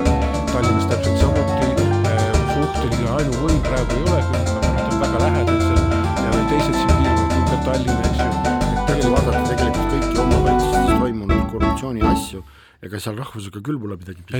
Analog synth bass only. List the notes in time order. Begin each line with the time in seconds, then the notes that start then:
0.06 C#2
0.47 C#2
0.63 F#2
1.04 F#2
1.20 F#2
1.60 C#2
1.77 G2
2.33 D2
2.74 D2
2.90 C2
3.18 A1
3.48 G1
3.75 F#1
4.05 F2
4.61 C2
5.02 C2
5.17 F2
5.59 F2
5.75 F2
6.15 C2
6.32 A1
6.89 E2
7.30 E2
7.45 D2
7.87 D2
8.03 D2
8.43 D2
8.60 G1
9.17 D2
9.58 D2
9.74 G1
10.15 G1
10.31 G1
10.72 G1
10.88 A1
11.29 A1
11.60 A1
12.03 A1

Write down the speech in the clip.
aeg, Tallinnas täpselt samuti, suhteline ainuvõim praegu ei ole küll, aga noh, ta on väga lähedal seal ja veel teised siin piirkonnad ümber Tallinna, eks ju, et tegelikult... kui vaadata tegelikult kõiki omavalitsustes toimunud korruptsiooni asju, ega seal rahvusega küll pole midagi pihta.